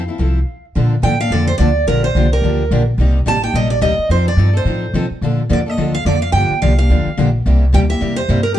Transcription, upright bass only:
0.19 0.42 C2 medium
0.76 1.02 A#2 medium
1.03 1.30 A2 medium
1.30 1.58 F2 medium
1.59 1.86 D2 medium
1.88 2.14 A#1 medium
2.15 2.41 C2 medium
2.42 2.69 D2 medium
2.71 2.97 A#1 medium
2.98 3.25 C2 medium
3.26 3.53 A1 medium
3.54 3.81 A#1 medium
3.82 3.97 D2 medium
3.98 muted upright bass stroke soft
4.09 4.36 F2 medium
4.37 4.64 G2 medium
4.65 4.92 A2 medium
4.94 5.09 C3 medium
5.10 muted upright bass stroke soft
5.21 5.48 A#2 medium
5.50 5.77 D#2 medium
5.78 6.05 D2 medium
6.05 6.32 F2 medium
6.33 6.48 G2 medium
6.50 muted upright bass stroke soft
6.62 6.89 C2 medium
6.90 7.04 D2 medium
7.06 muted upright bass stroke soft
7.18 7.44 A#1 medium
7.46 7.72 C2 medium
7.73 8.00 D2 medium
8.01 8.28 E2 medium
8.29 8.55 G2 medium

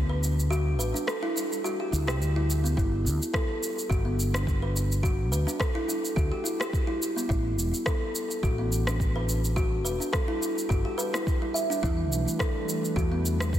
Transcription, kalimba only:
0.09 0.22 B4 medium
0.51 0.60 F#4 loud
0.79 0.88 B4 medium
0.94 1.07 D4 medium
1.07 1.21 A4 loud
1.23 1.35 E4 loud
1.36 1.51 E4 medium
1.64 1.73 F#4 medium
1.80 1.92 G4 medium
1.92 2.07 E4 medium
2.08 2.20 G4 loud
2.36 2.48 E4 medium
2.64 2.76 B3 medium
2.77 2.86 E4 loud
3.34 3.89 A4 loud
3.90 3.99 F#4 medium
4.05 4.18 B3 medium
4.34 4.46 D4 medium
4.62 4.75 B4 medium
5.03 5.12 F#4 loud
5.32 5.41 B4 medium
5.47 5.59 D4 medium
5.60 5.74 A4 loud
5.75 5.87 E4 loud
5.88 6.03 E4 medium
6.16 6.25 F#4 medium
6.32 6.44 G4 medium
6.44 6.59 E4 medium
6.60 6.72 G4 loud
6.87 7.00 E4 medium
7.16 7.29 B3 medium
7.29 7.39 E4 loud
7.86 8.42 A4 loud
8.43 8.52 F#4 medium
8.58 8.71 B3 medium
8.87 8.99 D4 medium
9.16 9.28 B4 medium
9.56 9.65 F#4 loud
9.85 9.94 B4 medium
10.00 10.12 D4 medium
10.13 10.27 A4 loud
10.28 10.40 E4 loud
10.41 10.56 E4 medium
10.69 10.78 F#4 medium
10.85 10.97 G4 medium
10.98 11.12 B4 loud
11.13 11.25 E4 medium
11.42 11.49 E4 medium
11.54 11.63 E5 medium
11.70 11.82 D4 loud
11.83 11.92 E4 loud
12.39 12.95 A4 loud
12.96 13.05 F#4 loud
13.12 13.24 B3 medium
13.40 13.52 D4 medium

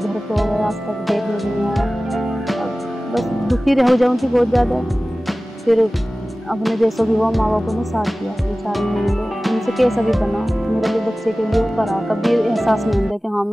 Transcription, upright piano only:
0.00 1.78 F3 medium
0.00 1.78 C4 soft
0.00 3.19 E4 medium
0.00 0.35 F4 medium
0.00 4.57 C5 medium
0.00 0.40 D5 loud
0.38 1.04 A4 medium
0.38 1.07 E5 loud
1.09 1.74 A4 medium
1.09 1.74 E5 medium
1.78 3.17 F3 medium
1.78 3.17 C4 soft
1.78 2.05 A4 medium
1.78 4.53 E5 medium
1.78 2.07 F5 loud
2.06 2.11 G5 medium
2.12 2.45 A4 medium
2.12 2.48 F5 medium
2.47 3.83 F4 medium
2.47 3.82 D5 medium
3.18 3.49 F3 soft
3.18 3.49 C4 soft
3.18 3.49 E4 medium
4.56 7.31 G3 medium
4.56 7.31 D4 soft
4.56 7.32 F#4 medium
7.35 8.39 G3 medium
7.35 8.39 D4 soft
7.35 8.39 F#4 medium
8.40 8.71 G3 soft
8.40 8.71 D4 soft
8.40 8.72 F#4 medium
10.08 10.14 D5 medium
10.14 10.49 E4 medium
10.14 10.86 C5 medium
10.49 11.50 F3 medium
10.49 11.50 C4 medium
10.49 11.50 E4 medium
10.83 11.50 A4 medium
10.83 11.55 E5 loud
11.53 12.20 A4 medium
11.53 12.25 F5 loud
11.88 12.20 E3 medium
11.88 12.20 F3 soft
11.88 12.20 C4 soft
12.23 12.56 F4 medium
12.23 12.59 D5 medium
12.57 13.12 G4 medium
12.57 13.12 E5 loud

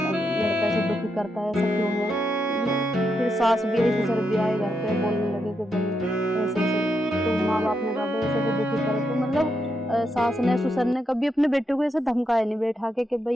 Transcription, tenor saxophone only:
0.00 0.12 D#4 medium
0.13 1.21 E4 medium
1.55 2.11 G#3 loud
2.10 2.65 C#4 medium
2.66 2.95 C#4 medium
2.94 3.79 A3 medium
3.77 4.06 G#3 medium
4.05 4.62 F#3 medium
4.61 5.71 E3 medium
6.00 6.51 F#3 medium
6.56 7.07 D#4 loud
7.11 7.68 D#4 medium
7.67 7.97 B3 medium
7.96 9.89 C#4 medium

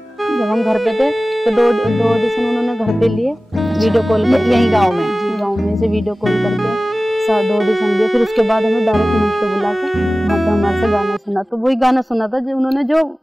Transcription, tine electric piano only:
1.84 2.12 A2 medium
1.84 2.13 E3 medium
1.84 2.13 G#3 medium
1.84 2.13 B3 medium
1.84 2.14 C#4 medium
2.86 3.13 A2 medium
2.86 3.14 E3 medium
2.86 3.14 G#3 medium
2.86 3.15 B3 medium
2.86 3.15 E4 medium
3.52 4.50 F#2 medium
3.52 4.50 E3 medium
3.52 4.51 G#3 medium
3.52 4.51 A#3 medium
3.52 4.52 C#4 medium
3.52 4.52 D#4 medium
4.55 4.82 F#2 medium
4.55 4.82 E3 medium
4.55 4.82 G#3 medium
4.55 4.83 A#3 medium
4.55 4.83 C#4 medium
4.55 4.84 D#4 medium
5.56 5.99 E2 medium
5.56 5.99 F#3 medium
5.56 6.00 G#3 medium
5.56 6.00 B3 medium
5.56 6.01 D#4 medium
6.24 6.67 B2 medium
6.24 6.67 F#3 medium
6.24 6.67 A3 medium
6.24 6.68 C#4 medium
6.24 6.68 D#4 medium
8.93 9.20 E2 medium
8.93 9.21 G#3 medium
8.93 9.21 B3 medium
8.93 9.22 C#4 medium
8.93 9.22 F#4 medium
9.94 10.91 E2 medium
9.94 10.04 G3 soft
9.94 10.92 B3 medium
9.94 10.92 C#4 medium
9.94 10.93 F#4 medium
10.01 10.95 G#3 medium

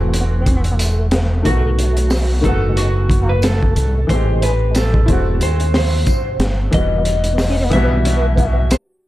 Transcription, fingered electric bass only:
0.00 1.43 E1 medium
1.45 2.41 B1 medium
2.44 3.73 F#1 loud
3.77 4.06 C2 medium
4.09 5.05 A1 medium
5.09 5.40 E1 loud
5.40 6.04 D#2 medium
6.39 6.69 G1 medium
6.73 7.69 E1 medium
7.72 8.78 B1 loud

